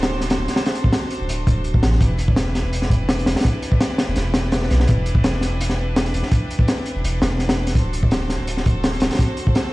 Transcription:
0.00 0.38 D1 medium
0.00 1.97 D4 medium
0.00 1.97 F#4 medium
0.00 1.97 A4 medium
0.00 1.97 C5 medium
0.00 snare loud
0.00 closed hi-hat medium
0.21 snare medium
0.21 closed hi-hat medium
0.30 snare loud
0.30 closed hi-hat medium
0.39 0.48 D1 loud
0.48 snare soft
0.48 closed hi-hat medium
0.56 snare loud
0.56 closed hi-hat medium
0.66 snare loud
0.66 closed hi-hat medium
0.75 closed hi-hat medium
0.84 kick medium
0.92 snare loud
0.92 closed hi-hat medium
1.10 closed hi-hat medium
1.21 1.28 D1 medium
1.29 1.81 D1 loud
1.29 closed hi-hat medium
1.47 kick loud
1.47 closed hi-hat medium
1.64 closed hi-hat medium
1.74 kick medium
1.83 1.99 A1 medium
1.83 snare loud
1.83 closed hi-hat medium
1.92 snare soft
2.01 2.63 E1 loud
2.01 9.72 D4 medium
2.01 7.72 E4 medium
2.01 7.72 G4 medium
2.01 7.72 B4 medium
2.01 kick loud
2.01 closed hi-hat medium
2.19 closed hi-hat medium
2.28 kick loud
2.36 snare loud
2.36 closed hi-hat medium
2.55 snare medium
2.55 closed hi-hat medium
2.64 3.25 E1 medium
2.73 closed hi-hat medium
2.82 snare soft
2.90 kick medium
2.90 closed hi-hat medium
3.09 snare loud
3.09 closed hi-hat medium
3.19 closed hi-hat soft
3.26 3.35 E1 loud
3.26 snare loud
3.26 closed hi-hat medium
3.36 snare medium
3.36 closed hi-hat medium
3.40 snare medium
3.40 closed hi-hat medium
3.44 kick loud
3.44 closed hi-hat medium
3.62 closed hi-hat medium
3.72 kick loud
3.81 snare loud
3.81 closed hi-hat loud
3.98 snare loud
3.98 closed hi-hat medium
4.08 4.16 E1 medium
4.16 4.69 E1 loud
4.16 snare medium
4.16 closed hi-hat medium
4.34 snare loud
4.34 closed hi-hat medium
4.52 snare loud
4.52 closed hi-hat medium
4.62 snare soft
4.70 4.87 B1 medium
4.70 snare medium
4.70 closed hi-hat medium
4.80 snare soft
4.87 5.50 E1 medium
4.87 kick loud
4.87 closed hi-hat medium
5.06 closed hi-hat medium
5.15 kick loud
5.24 snare loud
5.24 closed hi-hat medium
5.41 snare medium
5.41 closed hi-hat medium
5.51 6.12 E1 medium
5.61 closed hi-hat medium
5.70 snare soft
5.96 snare loud
5.96 closed hi-hat medium
6.06 closed hi-hat soft
6.14 6.23 E1 loud
6.14 closed hi-hat medium
6.23 snare soft
6.32 kick loud
6.32 closed hi-hat medium
6.50 closed hi-hat medium
6.59 kick loud
6.68 snare loud
6.68 closed hi-hat loud
6.86 closed hi-hat medium
6.95 7.03 E1 medium
7.04 7.22 E1 loud
7.04 closed hi-hat medium
7.22 7.74 E1 medium
7.22 snare loud
7.22 closed hi-hat medium
7.39 snare soft
7.39 closed hi-hat medium
7.49 snare loud
7.49 closed hi-hat medium
7.67 snare soft
7.67 closed hi-hat medium
7.75 8.37 D1 loud
7.75 9.72 F#4 medium
7.75 9.72 A4 medium
7.75 9.72 C5 medium
7.75 kick loud
7.75 closed hi-hat medium
7.93 closed hi-hat medium
8.03 kick loud
8.11 snare loud
8.11 closed hi-hat medium
8.29 snare medium
8.29 closed hi-hat medium
8.39 9.00 D1 medium
8.47 closed hi-hat medium
8.57 snare soft
8.66 kick loud
8.66 closed hi-hat medium
8.83 snare loud
8.83 closed hi-hat medium
8.93 closed hi-hat soft
9.00 9.10 D1 loud
9.00 snare loud
9.00 closed hi-hat medium
9.11 snare medium
9.11 closed hi-hat medium
9.15 snare medium
9.15 closed hi-hat medium
9.19 kick loud
9.19 closed hi-hat medium
9.37 closed hi-hat medium
9.47 kick medium
9.55 snare loud
9.55 closed hi-hat medium

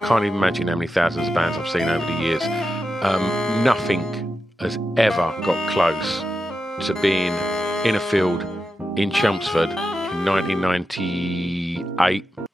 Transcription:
0.00 0.50 G#3 loud
0.40 0.80 A#2 medium
0.40 0.80 G#3 medium
0.40 0.80 C4 medium
0.40 0.80 C#4 medium
0.40 0.80 F4 loud
1.02 1.52 A#2 medium
1.02 1.52 G#3 medium
1.02 1.52 C4 medium
1.02 1.52 C#4 medium
1.02 1.52 F4 medium
1.17 1.40 F4 medium
1.38 1.60 D#4 medium
1.58 1.77 C4 medium
1.79 2.20 A#2 medium
1.79 2.20 G#3 medium
1.79 2.20 C4 medium
1.79 2.20 C#4 medium
1.79 2.01 F4 loud
1.79 2.20 F4 medium
1.99 2.22 D#4 medium
2.21 2.39 C4 medium
2.40 2.92 A#2 medium
2.40 2.92 G#3 medium
2.40 2.92 C4 medium
2.40 2.92 C#4 medium
2.40 2.92 D#4 medium
2.40 2.64 F4 loud
2.62 2.84 D#4 medium
2.83 3.05 C4 medium
3.03 4.22 G#3 loud
3.20 3.59 A#2 medium
3.20 3.60 G#3 medium
3.20 3.60 C4 medium
3.20 3.60 C#4 medium
3.20 3.60 F4 loud
3.82 4.32 A#2 medium
3.82 4.32 G#3 medium
3.82 4.32 C4 medium
3.82 4.32 C#4 medium
3.82 4.32 F4 loud
4.61 5.07 A#2 medium
4.61 5.07 G#3 medium
4.61 5.07 C4 medium
4.61 5.07 C#4 medium
4.61 5.07 F4 medium
5.10 5.29 A#3 loud
5.27 5.39 C4 medium
5.37 5.77 F2 medium
5.37 5.77 G#3 medium
5.37 5.77 C4 medium
5.37 5.77 D#4 medium
5.37 5.77 G4 medium
5.42 6.06 D#4 loud
6.00 6.49 F2 medium
6.00 6.49 G#3 medium
6.00 6.49 C4 medium
6.00 6.49 D#4 medium
6.00 6.50 A#4 medium
6.04 6.21 C4 medium
6.20 6.52 D#4 medium
6.51 6.93 C4 medium
6.78 7.17 F2 medium
6.78 7.17 G#3 medium
6.78 7.17 C4 medium
6.78 7.17 D#4 medium
6.78 7.17 G4 medium
6.95 8.77 G#3 loud
7.40 7.88 F2 medium
7.40 7.88 G#3 medium
7.40 7.88 C4 medium
7.40 7.89 D#4 medium
7.40 7.89 A#4 medium
8.17 8.57 F2 loud
8.17 8.57 G#3 medium
8.17 8.57 C4 medium
8.17 8.57 D#4 medium
8.17 8.57 A#4 loud
8.80 9.29 F2 medium
8.80 9.29 G#3 medium
8.80 9.29 C4 medium
8.80 9.29 D#4 medium
8.80 9.29 G4 medium
9.14 9.32 G#4 loud
9.31 9.43 F4 medium
9.46 9.64 G#4 medium
9.57 10.03 F2 medium
9.57 10.04 G#3 medium
9.57 10.04 C4 medium
9.57 10.04 D#4 medium
9.57 10.04 G4 medium
9.62 9.74 F4 medium
9.76 9.94 G#4 medium
9.93 10.10 E4 medium
10.08 10.66 G4 medium
10.35 10.74 C3 medium
10.35 10.74 A#3 medium
10.35 10.75 C#4 medium
10.35 10.75 E4 medium
10.35 10.75 G4 medium
10.97 11.46 C3 medium
10.97 11.46 A#3 medium
10.97 11.46 C#4 medium
10.97 11.47 E4 medium
10.97 11.47 A#4 loud
11.75 12.14 C3 medium
11.75 12.14 A#3 medium
11.75 12.14 C#4 medium
11.75 12.14 E4 medium
11.75 12.14 A#4 medium
12.37 12.46 C3 medium
12.37 12.46 A#3 medium
12.37 12.46 C#4 medium
12.37 12.46 E4 medium
12.37 12.46 A#4 loud

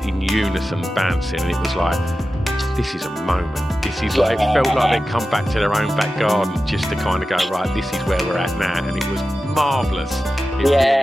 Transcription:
0.00 0.66 C2 medium
0.00 0.89 C4 loud
0.00 0.28 D4 medium
0.00 0.42 E4 medium
0.00 shaker soft
0.28 1.51 D4 medium
0.28 finger snap medium
0.28 shaker medium
0.43 1.64 E4 medium
0.43 shaker soft
0.57 shaker soft
0.70 mid tom medium
0.83 1.10 B3 medium
0.83 shaker medium
0.98 mid tom medium
0.98 shaker soft
1.10 1.33 C2 medium
1.10 1.43 B3 medium
1.10 kick loud
1.10 shaker soft
1.37 1.49 C2 loud
1.37 1.85 C4 medium
1.37 shaker medium
1.52 1.74 C2 medium
1.52 3.01 D4 medium
1.52 shaker soft
1.65 3.15 E4 medium
1.65 finger snap medium
1.65 shaker soft
1.79 1.90 C2 medium
1.79 1.98 B3 medium
1.92 2.15 E2 loud
1.92 2.61 C4 loud
1.92 mid tom medium
1.92 shaker medium
2.07 shaker soft
2.19 2.84 C2 medium
2.19 kick loud
2.19 shaker soft
2.33 mid tom medium
2.46 3.88 G4 loud
2.46 finger snap medium
2.46 shaker medium
2.61 3.28 C4 medium
2.61 shaker soft
2.75 shaker soft
3.01 3.55 D4 medium
3.01 shaker medium
3.16 3.69 E4 medium
3.16 shaker soft
3.28 3.51 D2 medium
3.28 3.97 C4 medium
3.28 10.84 D5 medium
3.28 kick loud
3.28 shaker soft
3.55 3.68 D2 loud
3.55 4.09 D4 medium
3.55 shaker medium
3.70 4.64 E4 medium
3.70 kick loud
3.70 shaker soft
3.82 4.79 F#4 medium
3.82 finger snap medium
3.82 shaker soft
3.97 4.08 D2 medium
3.97 5.19 C4 medium
4.10 4.33 F#2 loud
4.10 5.74 D4 medium
4.10 kick medium
4.10 shaker medium
4.25 shaker soft
4.37 5.02 D2 loud
4.37 shaker soft
4.65 5.88 E4 medium
4.65 finger snap medium
4.65 shaker medium
4.79 6.01 F#4 medium
4.79 shaker soft
4.93 shaker soft
5.06 mid tom medium
5.19 5.46 C4 medium
5.19 shaker medium
5.34 mid tom medium
5.34 shaker soft
5.46 5.69 D2 loud
5.46 6.16 C4 medium
5.46 kick loud
5.46 shaker soft
5.74 5.86 D2 medium
5.74 6.28 D4 medium
5.74 shaker medium
5.88 6.10 D2 medium
5.88 6.82 E4 medium
5.88 shaker soft
6.01 6.97 F#4 medium
6.01 finger snap medium
6.01 shaker soft
6.16 6.26 D2 medium
6.16 7.37 C4 medium
6.28 6.51 F#2 loud
6.28 7.96 D4 medium
6.28 shaker medium
6.44 shaker soft
6.55 7.20 D2 loud
6.55 kick loud
6.55 shaker soft
6.70 mid tom medium
6.83 8.19 E4 medium
6.83 finger snap medium
6.83 shaker medium
6.97 8.44 F#4 medium
6.97 shaker soft
7.11 shaker soft
7.38 7.71 C4 medium
7.38 shaker medium
7.53 shaker soft
7.65 7.87 C2 medium
7.65 7.99 B3 medium
7.65 kick loud
7.65 shaker soft
7.92 8.04 C2 medium
7.92 8.40 C4 medium
7.92 shaker medium
8.07 8.29 C2 medium
8.07 9.01 D4 medium
8.07 kick loud
8.07 shaker soft
8.19 9.15 E4 medium
8.19 finger snap medium
8.19 shaker soft
8.34 8.44 C2 medium
8.34 8.52 B3 medium
8.46 8.69 E2 loud
8.46 9.62 C4 medium
8.46 kick medium
8.46 shaker medium
8.62 shaker soft
8.74 9.39 C2 loud
8.74 shaker soft
9.01 10.25 D4 medium
9.01 finger snap medium
9.01 shaker medium
9.16 10.38 E4 medium
9.16 shaker soft
9.29 shaker soft
9.43 mid tom medium
9.56 9.83 B3 medium
9.56 shaker medium
9.71 mid tom medium
9.71 shaker soft
9.83 10.06 C2 medium
9.83 10.16 B3 medium
9.83 kick loud
9.83 shaker soft
10.10 10.22 C2 loud
10.10 10.58 C4 medium
10.10 shaker medium
10.25 10.47 C2 medium
10.25 10.84 D4 medium
10.25 shaker soft
10.38 10.84 E4 medium
10.38 finger snap medium
10.38 shaker soft
10.52 10.63 C2 medium
10.52 10.71 B3 medium
10.65 10.84 E2 loud
10.65 10.84 C4 medium
10.65 shaker medium
10.81 shaker soft

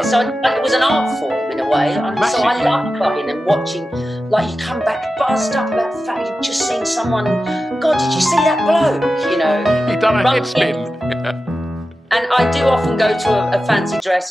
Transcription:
0.03 0.23 A3 medium
0.03 0.45 C#5 medium
0.26 0.47 C#4 medium
0.44 0.68 A4 medium
0.44 0.55 E5 medium
0.55 0.66 D5 medium
0.68 0.89 E4 medium
0.68 0.77 C#5 medium
0.79 0.88 E5 medium
0.90 1.09 A3 medium
0.90 1.27 F#5 medium
1.10 1.32 C#4 soft
1.30 1.53 A4 medium
1.30 1.59 E5 medium
1.52 1.74 E4 soft
1.62 1.73 G#5 medium
1.72 1.94 D3 medium
1.72 1.98 F#5 medium
1.95 2.17 A3 medium
2.17 2.39 F#4 medium
2.17 2.27 G#5 medium
2.26 2.38 E5 medium
2.36 2.60 B3 medium
2.36 2.59 F#5 medium
2.60 2.81 D3 medium
2.60 3.04 E5 medium
2.83 3.06 A3 soft
3.03 3.27 F#4 soft
3.03 3.48 D5 medium
3.26 3.48 B3 soft
3.48 3.80 E3 soft
3.48 3.84 E4 soft
3.48 3.85 G#4 soft
3.48 3.89 C#5 medium
3.92 4.24 B2 soft
3.92 4.40 B4 medium
4.38 4.69 E2 soft
4.71 4.83 C#5 medium
4.81 4.93 D#5 medium
4.95 5.06 F#5 medium
5.03 5.15 E5 medium
5.17 5.28 F#5 medium
5.28 5.50 A3 medium
5.28 5.39 E5 medium
5.41 5.51 D#5 medium
5.51 5.74 A3 soft
5.51 5.70 C#5 medium
5.72 5.96 F#4 soft
5.72 6.12 D#5 medium
5.94 6.16 E4 soft
6.16 6.38 A#3 medium
6.16 6.60 E5 medium
6.39 6.61 C#4 soft
6.60 6.83 G4 soft
6.60 6.71 F#5 medium
6.70 6.82 D#5 medium
6.81 7.04 E4 soft
6.81 7.01 E5 medium
7.04 7.25 B2 medium
7.26 7.50 F#3 medium
7.26 7.39 D#5 medium
7.46 7.71 D#4 medium
7.46 7.87 F#5 medium
7.71 7.92 B3 medium
7.93 8.15 C3 medium
7.93 8.26 G#5 medium
8.15 8.38 F#3 soft
8.26 8.36 C6 medium
8.37 8.60 D#4 medium
8.37 8.59 A5 loud
8.58 8.80 G#3 medium
8.58 8.78 G#5 medium
8.80 9.01 C#3 medium
9.02 9.25 C#4 medium
9.02 9.21 B4 medium
9.23 9.46 E4 medium
9.23 9.63 C#5 medium
9.44 9.66 G#3 medium
9.65 9.88 B2 medium
9.65 9.86 D#5 loud
9.87 10.04 B3 soft
9.87 10.05 E4 soft
9.87 10.02 E5 medium
10.04 10.11 E5 medium
10.09 10.32 B2 medium
10.09 10.37 D#5 medium
10.32 10.49 B3 soft
10.32 10.49 F#4 soft
10.55 10.88 E3 soft
10.55 10.92 B3 soft
10.55 10.92 E4 soft
10.55 10.83 D#5 medium
11.01 11.34 B2 soft
11.01 11.69 E5 medium
11.47 11.79 E2 soft
12.14 12.37 B4 medium
12.37 12.81 E2 medium
12.37 12.59 G#4 medium
12.37 12.59 B4 medium
12.37 12.58 E5 medium
12.60 13.02 G#4 medium
12.60 13.02 B4 medium
12.60 13.00 E5 medium
12.84 13.15 E3 soft
12.84 13.15 G#3 soft
12.84 13.16 B3 medium
13.04 13.26 F#5 medium
13.25 13.69 B2 medium
13.25 13.88 B4 medium
13.25 13.88 E5 medium
13.25 13.92 G#5 medium
13.70 14.00 E3 soft
13.70 14.00 G#3 soft
13.70 14.00 B3 medium
13.92 14.00 E5 medium

